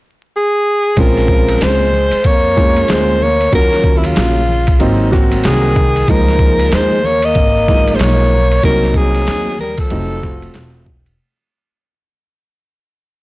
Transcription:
0.36 alto saxophone G#4
0.96 upright bass A#1, trombone F3, grand piano G#3 C4 C#4 F4, alto saxophone A#4, kick, ride, maracas
1.16 snare, maracas
1.28 kick, maracas
1.48 ride, maracas
1.61 upright bass C#2, trombone G#3, alto saxophone C5, snare, hi-hat pedal, ride, low conga, maracas
1.80 high conga, maracas
1.93 low conga, maracas
2.12 muted upright bass stroke, ride, maracas
2.24 upright bass F2, trombone A#3, alto saxophone C#5, kick, ride, maracas
2.44 maracas
2.56 grand piano G#3 A#3 C#4 F4, kick, snare, maracas
2.75 ride, high conga, maracas
2.88 upright bass D2, trombone G#3, alto saxophone C5, snare, hi-hat pedal, ride, maracas
3.08 maracas
3.20 trombone A#3, alto saxophone C#5, high conga, low conga, maracas
3.40 ride, maracas
3.52 upright bass D#2, grand piano F#3 A#3 C#4 F4, trombone F#3, alto saxophone A#4, kick, ride, maracas
3.72 snare, maracas
3.84 kick, maracas
3.96 trombone C3, alto saxophone E4
4.04 trombone C#3, alto saxophone F4, ride, maracas
4.16 upright bass A#1, snare, hi-hat pedal, ride, low conga, maracas
4.35 high conga, maracas
4.49 low conga, maracas
4.67 kick, ride, maracas
4.79 upright bass G#1, grand piano F#3 A#3 C4 D#4, ride, maracas
4.99 maracas
5.11 grand piano F#3 A#3 C4 F#4, kick, snare, maracas
5.31 ride, high conga, maracas
5.44 upright bass C2, trombone D#3, alto saxophone G#4, snare, hi-hat pedal, ride, maracas
5.63 maracas
5.76 kick, high conga, low conga, maracas
5.96 ride, maracas
6.07 upright bass C#2, grand piano F3 G#3 A#3 D#4, trombone F3, alto saxophone A#4, kick, ride, maracas
6.28 snare, maracas
6.39 kick, maracas
6.59 ride, maracas
6.72 upright bass D#2, trombone G#3, alto saxophone C5, snare, hi-hat pedal, ride, low conga, maracas
6.91 high conga, maracas
7.04 trombone A#3, alto saxophone C#5, low conga, maracas
7.22 trombone A#3, alto saxophone D#5, ride, maracas
7.35 upright bass G#1, kick, ride, maracas
7.55 maracas
7.67 grand piano E3 G#3 A#3 D#4, kick, snare, maracas
7.74 grand piano F3
7.86 ride, high conga, maracas
7.94 trombone G#3, alto saxophone C5
7.99 upright bass B1, trombone A#3, alto saxophone C#5, snare, hi-hat pedal, ride, maracas
8.18 maracas
8.31 high conga, low conga, maracas
8.51 ride, maracas
8.63 upright bass C2, grand piano F#3 A#3 C4 D#4, trombone F#3, alto saxophone A#4, kick, ride, maracas
8.82 snare, maracas
8.94 trombone F#3, alto saxophone G#4, kick, maracas
9.14 ride, maracas
9.27 upright bass D#2, snare, hi-hat pedal, ride, low conga, maracas
9.46 high conga, maracas
9.59 trombone G3, alto saxophone A#4, low conga, maracas
9.78 trombone F3, alto saxophone A4, kick, ride, maracas
9.90 upright bass F1, grand piano F#3 A3 C4 D#4, ride, maracas
10.09 maracas
10.22 grand piano A3 C4 E4 F#4, kick, snare, maracas
10.31 grand piano F4
10.41 ride, high conga, maracas
10.54 upright bass E1, snare, hi-hat pedal, ride, maracas
10.73 maracas
10.86 kick, high conga, low conga, maracas
11.06 ride, maracas

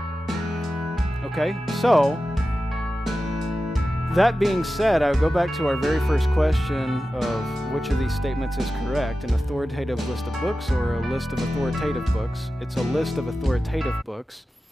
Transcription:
Already playing: upright bass E2, steel-string acoustic guitar E2, clean electric guitar A4 C#5
0.28 steel-string acoustic guitar E3 G#3 B3 E4, clean electric guitar G#4 B4, snare, closed hi-hat
0.64 closed hi-hat
0.97 upright bass B1, steel-string acoustic guitar B2, clean electric guitar E4 G#4, kick, closed hi-hat
1.32 clean electric guitar E4 G#4
1.68 steel-string acoustic guitar E3 G#3 B3 E4, clean electric guitar E4 G#4, snare, closed hi-hat
2.03 closed hi-hat
2.37 upright bass A1, steel-string acoustic guitar A2, clean electric guitar E4 A4, kick, closed hi-hat
2.71 clean electric guitar A4 C#5
3.06 steel-string acoustic guitar E3 A3 C#4 E4, clean electric guitar E4 B4, snare, closed hi-hat
3.41 closed hi-hat
3.75 upright bass E1, steel-string acoustic guitar B2, clean electric guitar E4 A4, kick, closed hi-hat
4.10 clean electric guitar F#4 A4
4.45 steel-string acoustic guitar C#3, clean electric guitar E4 A4, snare, closed hi-hat
4.80 closed hi-hat
5.14 upright bass D2, steel-string acoustic guitar D3, clean electric guitar F#4 B4, kick, closed hi-hat
5.48 clean electric guitar A4 C#5
5.82 upright bass C#2, steel-string acoustic guitar A3 D4 F#4, clean electric guitar F#4 B4, snare, closed hi-hat
6.18 closed hi-hat
6.52 upright bass B1, steel-string acoustic guitar A2, clean electric guitar F#4 A4, kick, closed hi-hat
6.87 clean electric guitar F#4 A4
7.21 upright bass A1, steel-string acoustic guitar D3 A3 D4 F#4, clean electric guitar F#4 A4, snare, closed hi-hat
7.56 closed hi-hat
7.90 upright bass G1, steel-string acoustic guitar G2, clean electric guitar G4 B4, kick, closed hi-hat
8.60 steel-string acoustic guitar G3 B3 D4 G4, snare, closed hi-hat
8.95 steel-string acoustic guitar D4 G4, closed hi-hat
9.28 upright bass D2, steel-string acoustic guitar D3, kick, closed hi-hat
9.97 steel-string acoustic guitar G3 B3 D4 G4, snare, closed hi-hat
10.34 clean electric guitar A4 C#5, closed hi-hat
10.68 upright bass E1, steel-string acoustic guitar E2, clean electric guitar G#4 B4, kick, closed hi-hat
11.03 clean electric guitar B4 D5
11.37 steel-string acoustic guitar E3 G#3 B3 E4, snare, closed hi-hat
11.73 steel-string acoustic guitar B3 E4, clean electric guitar C#5 E5, closed hi-hat
12.06 upright bass B1, steel-string acoustic guitar B2, kick, closed hi-hat
12.76 steel-string acoustic guitar E3 G#3 B3 E4, snare, closed hi-hat
13.10 steel-string acoustic guitar B3 E4, closed hi-hat
13.44 upright bass A1, steel-string acoustic guitar A2, kick, closed hi-hat
13.81 clean electric guitar C#5 E5

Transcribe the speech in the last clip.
Okay? So, that being said, I would go back to our very first question of which of these statements is correct an authoritative list of books or a list of authoritative books. It's a list of authoritative books